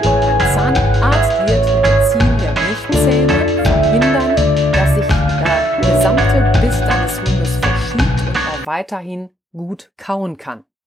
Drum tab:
HH |xxxxxxxxxxx-xxo-|xxxxxxxxxxx-xxo-|xxx-xxxxxxxxxxox|
SD |----r-------r---|----r-------r---|----r-------r---|
BD |----o-------o---|----o-------o---|----o-------o---|